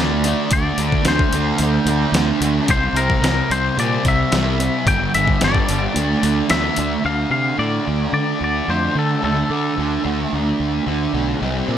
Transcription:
Already playing: D2 D3 D5
0.00 A3 D4
0.24 A3 D4, open hi-hat
0.51 D2 D3 A3 D4 D5, kick, open hi-hat
0.78 D2 A3 D4, open hi-hat
0.92 kick
1.05 D2 D3 A3 D4 C5, snare, open hi-hat
1.19 kick
1.33 D2 A3 D4, open hi-hat
1.58 D2 D3 A3, open hi-hat
1.63 D4
1.85 D2 D4, open hi-hat
1.90 A3
2.12 D2 D3 A3, snare, open hi-hat
2.16 D4
2.41 D2 A3 D4, open hi-hat
2.68 C2 C3 G3 C4 C5, kick, open hi-hat
2.93 C2 C4 A#4, open hi-hat
2.97 G3
3.10 kick
3.22 C2 C3 G3 C4, snare, open hi-hat
3.50 C2 G3 C4 C5, open hi-hat
3.77 A#2 C3 G3 C4 D5, open hi-hat
4.05 C2 G3 C4 E5, kick, open hi-hat
4.32 C2 C3 G3 C4, snare, open hi-hat
4.60 G3 C4, open hi-hat
4.86 G1 G2 D3 G3 G5, kick, open hi-hat
5.14 G1 D3 G3 E5, open hi-hat
5.28 kick
5.41 G1 G2 D3 G3 D5, snare, open hi-hat
5.55 kick
5.69 G1 D3 G3, open hi-hat
5.94 D2 D3 A3 D4, open hi-hat
6.23 D2 A3 D4, open hi-hat
6.49 D2 D3 A3 D4 E5, snare, open hi-hat
6.64 snare
6.77 D2 A3 D4, open hi-hat
7.04 D2 D3 A3 D4 F5
7.30 C3 A3 D4 F5
7.58 A2 D3 A3 D4 D5
7.85 D2 A3 D4
8.13 D3 D5
8.41 D2 D5
8.68 F2 D3 A3 D4 C5
8.95 D3 A3 D4 A4
9.22 D2 D3 A3 D4 A4
9.50 D3 A3 D4
9.77 D2 D3 A3 D4
10.04 D2 A3 D4
10.33 D2
10.60 D2
10.86 D2 D3 A3 D4
11.13 B1 A3 D4
11.40 C2 C3 G3 C4
11.67 A#2 G3 C4

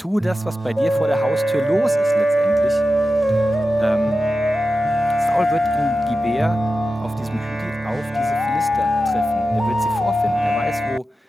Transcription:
0.20 A2
0.76 C#5
0.95 D3
1.63 D5
1.75 D3
2.52 D2
3.22 C#5
3.29 A2
3.54 D#5
3.63 D5
4.06 D3
4.12 D#5
4.55 F5
4.85 D3
5.63 D2
6.39 A2
7.18 D3
7.93 D3
8.14 F5
8.43 G#5
8.72 D2
9.01 G5
9.22 F5
9.50 A2
9.60 A#5
10.02 F5
10.27 D3

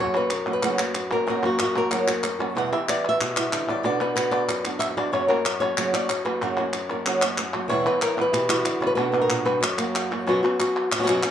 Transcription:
0.00 F#2 C#3 F#3 A#3 C#4 F#4 C#5
0.14 F#3 A#3 C#4 F#4 B4
0.30 A#4, muted nylon-string guitar stroke, clap
0.46 F#3 A#3 C#4 F#4, clap
0.53 B4
0.62 F#2 C#3 F#3 A#3 C#4 F#4, clap
0.79 F#3 A#3 C#4 F#4, clap
0.95 F#4, muted nylon-string guitar stroke, clap
1.11 F#3 A#3 C#4 F#4 A#4, clap
1.26 F#2 C#3 F#3 A#3 C#4 F#4 A#4
1.42 F#3 A#3 C#4 F#4
1.59 muted nylon-string guitar stroke, clap
1.63 F#4
1.75 F#3 A#3 C#4 F#4 A#4, clap
1.91 F#2 C#3 F#3 A#3 C#4 F#4, clap
2.07 F#3 A#3 C#4 F#4, clap
2.23 muted nylon-string guitar stroke, clap
2.39 F#3 A#3 C#4 F#4, clap
2.55 E2 B2 E3 G3 B3 E4 F#5
2.72 E3 G3 B3 E4 G4 E5
2.88 E3 G3 B3 E4 D5, clap
3.05 E5, clap
3.20 B2, muted nylon-string guitar stroke, clap
3.37 E3 G3 B3 E4, clap
3.53 D3, clap
3.67 C#3 E3 G3 B3 E4 D5, clap
3.83 B2 D3 B3 D4 F#4 D5
4.01 B3 D4 F#4 B4
4.16 D3 B3 D4 F#4 B4, clap
4.31 D5, clap
4.48 F#2, muted nylon-string guitar stroke, clap
4.64 B3 D4 F#4, clap
4.79 E5, clap
4.91 E5
4.97 B3 D4 F#4 D5, clap
5.12 F#2 C#3 F#3 A#3 C#4 F#4 C#5
5.28 F#3 A#3 C#4 F#4 A#4
5.45 F#4, muted nylon-string guitar stroke, clap
5.60 F#3 A#3 C#4 F#4 C#5, clap
5.77 F#2 C#3 F#3 A#3 C#4 F#4, clap
5.93 F#3 A#3 C#4 F#4 D5, clap
6.09 C#5, muted nylon-string guitar stroke, clap
6.25 F#3 A#3 C#4 F#4 B4, clap
6.41 F#2 C#3 F#3 A#3 C#4 F#4 A#4
6.57 F#3 A#3 C#4 F#4
6.73 muted nylon-string guitar stroke, clap
6.90 F#3 A#3 C#4 F#4 A#4, clap
7.06 F#2 C#3 F#3 A#3 C#4 F#4, clap
7.22 F#3 A#3 C#4 F#4, clap
7.38 muted nylon-string guitar stroke, clap
7.54 F#3 A#3 C#4 F#4, clap
7.68 E2 B2 E3 G3 B3 E4 C#5
7.84 E3 G3 B3 E4 B4
8.02 A#4, clap
8.17 E3 G3 B3 E4, clap
8.21 B4
8.33 B2 G4, muted nylon-string guitar stroke, clap
8.49 E3 G3 B3 E4 F#4, clap
8.64 D3 E4, clap
8.81 C#3 E3 G3 B3 E4, clap
8.87 B4
8.95 B2 D3 B3 D4 F#4 B4
9.12 D3 B3 D4 F#4
9.21 A#4
9.28 A#2, clap
9.45 G2 B3 D4 F#4 B4, clap
9.61 F#2 C#5, muted nylon-string guitar stroke, clap
9.77 F#3 A#3 C#4 F#4, clap
9.95 clap
10.11 F#3 A#3 C#4 F#4, clap
10.26 F#2 B2 F#3 B3 C#4 F#4
10.43 F#3 B3 C#4 F#4
10.59 F#3 B3 C#4 F#4, clap
10.76 clap
10.91 muted nylon-string guitar stroke, clap
10.95 B2 F#3 B3 C#4 F#4
10.99 F#3 B3 F#4
11.03 B2 B3 C#4 F#4
11.08 F#2 B2 F#3 B3 C#4 F#4, clap
11.23 F#3 B3 C#4 F#4, clap

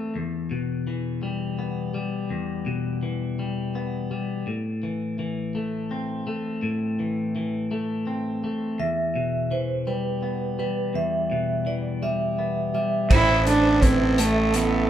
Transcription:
Already playing: E3 A3 C4
0.15 E2
0.51 B2
0.87 E3
1.23 G3
1.59 B3
1.94 G3
2.30 E2
2.66 B2
3.03 E3
3.39 G3
3.75 B3
4.11 G3
4.47 A2
4.83 E3
5.19 E3
5.55 A3
5.91 C4
6.27 A3
6.63 A2
7.00 E3
7.36 E3
7.71 A3
8.07 C4
8.44 A3
8.79 E2 E5
9.16 B2
9.51 E3 C5
9.87 G3 B4
10.22 B3
10.59 G3 B4
10.94 E2 E5
11.31 B2
11.66 E3 D5
12.02 G3 E5
12.39 B3
12.75 G3 E5
13.10 A1 A2 E4 A4 C5 E5 A5, kick, crash
13.46 A3 D4, closed hi-hat
13.82 C4 E4 B4, kick, closed hi-hat
14.18 A3 A4, closed hi-hat
14.54 E3 B3, closed hi-hat

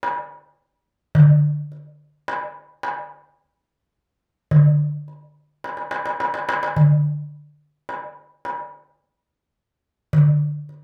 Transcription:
0.03 darbuka tek
1.15 darbuka dum
1.72 darbuka ka
2.28 darbuka tek
2.83 darbuka tek
4.51 darbuka dum
5.08 darbuka ka
5.64 darbuka tek
5.77 darbuka ka
5.91 darbuka tek
6.06 darbuka ka
6.20 darbuka tek
6.34 darbuka ka
6.49 darbuka tek
6.63 darbuka ka
6.76 darbuka dum
7.89 darbuka tek
8.45 darbuka tek
10.13 darbuka dum
10.69 darbuka ka

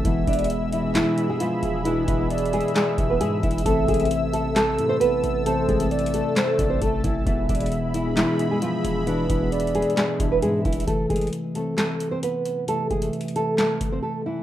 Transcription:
Already playing: E5
0.03 E1 B2 E3 G#3 B3 E4 G#4 E5 B5 E6, kick, closed hi-hat
0.27 E1 D4 D5, kick, closed hi-hat
0.33 closed hi-hat
0.37 B2 E3 G#3 B3, closed hi-hat
0.44 closed hi-hat
0.50 closed hi-hat
0.72 E3 E4, closed hi-hat
0.82 B2 E3 G#3 D4
0.95 E3 E4, snare, clap, closed hi-hat
1.16 B2 G#3 B3, closed hi-hat
1.30 G#3 G#4
1.40 F3 F4, closed hi-hat
1.63 E1, closed hi-hat
1.84 B2 E3 G#3 D4 E4 B4, closed hi-hat
2.08 E1 E3 E4, kick, closed hi-hat
2.17 B2 E3 G#3 B3
2.30 D5, closed hi-hat
2.38 closed hi-hat
2.46 closed hi-hat
2.53 G#3 G#4, closed hi-hat
2.61 closed hi-hat
2.68 closed hi-hat
2.76 G#3 G#4, snare, clap, closed hi-hat
2.97 E1 B2 E3 G#3 D4 E5, kick, closed hi-hat
3.10 B3 B4
3.21 G#2 G#3 G#4, closed hi-hat
3.43 E1 E3 E4, kick, closed hi-hat
3.51 closed hi-hat
3.58 closed hi-hat
3.64 A1 C3 E3 A3 C4 A4 E5 A5, kick, closed hi-hat
3.88 A1 G#3 G#4, kick, closed hi-hat
3.94 closed hi-hat
3.98 C3 E3 A3 C4, closed hi-hat
4.05 closed hi-hat
4.11 closed hi-hat
4.33 A3 A4, closed hi-hat
4.43 C3 E3 A3 C4
4.56 A3 A4, snare, clap, closed hi-hat
4.77 A2 C3 E3 A3 E4, closed hi-hat
4.89 C4 C5
5.00 A1 B3 B4, closed hi-hat
5.24 A1, closed hi-hat
5.44 C3 E3 A3 C4 A4 C5, closed hi-hat
5.68 A1 G#3 G#4, kick, closed hi-hat
5.78 C3 E3 A3 C4, closed hi-hat
5.91 D5, closed hi-hat
5.99 closed hi-hat
6.06 closed hi-hat
6.14 A3 A4, closed hi-hat
6.36 A3 A4 C5, snare, clap, closed hi-hat
6.57 A1 C3 E3 A3 C4 D5, kick, closed hi-hat
6.70 C4 C5
6.82 A1 A3 A4, kick, closed hi-hat
7.04 A1 E3 E4, kick, closed hi-hat
7.25 E1 B2 E3 G#3 B3 E4 G#4 E5 B5, kick, closed hi-hat
7.49 E1 D4 D5, kick, closed hi-hat
7.55 closed hi-hat
7.59 B2 E3 G#3 B3, closed hi-hat
7.66 closed hi-hat
7.72 closed hi-hat
7.94 E3 E4, closed hi-hat
8.04 B2 E3 G#3 D4
8.17 E3 E4, snare, clap, closed hi-hat
8.38 B2 G#3 B3, closed hi-hat
8.51 G#3 G#4
8.62 F3 F4, closed hi-hat
8.84 E1, closed hi-hat
9.06 B2 E3 G#3 D4 E4 B4, closed hi-hat
9.30 E1 E3 E4, kick, closed hi-hat
9.39 B2 E3 G#3 B3
9.52 D5, closed hi-hat
9.60 closed hi-hat
9.67 closed hi-hat
9.75 G#3 G#4, closed hi-hat
9.82 closed hi-hat
9.90 closed hi-hat
9.97 G#3 G#4, snare, clap, closed hi-hat
10.19 E1 B2 E3 G#3 D4 E5, kick, closed hi-hat
10.32 B3 B4
10.42 G#2 G#3 G#4, closed hi-hat
10.65 E1 E3 E4, kick, closed hi-hat
10.73 closed hi-hat
10.80 closed hi-hat
10.86 C3 E3 A3 A4, kick, closed hi-hat
11.10 G#3 G#4, kick, closed hi-hat
11.16 closed hi-hat
11.21 closed hi-hat
11.27 closed hi-hat
11.33 closed hi-hat
11.54 C3 E3 A3 C4 A4, closed hi-hat
11.77 A3 A4, snare, clap, closed hi-hat
12.00 closed hi-hat
12.11 C4 C5
12.23 B3 B4, closed hi-hat
12.45 closed hi-hat
12.66 C3 E3 A3 A4, closed hi-hat
12.91 G#3 G#4, kick, closed hi-hat
13.01 C3 E3 A3, closed hi-hat
13.13 closed hi-hat
13.21 closed hi-hat
13.28 closed hi-hat
13.35 C3 E3 A3 A4, closed hi-hat
13.58 A3 A4, snare, clap, closed hi-hat
13.81 kick, closed hi-hat
13.92 C4 C5
14.03 A3 A4
14.26 E3 E4

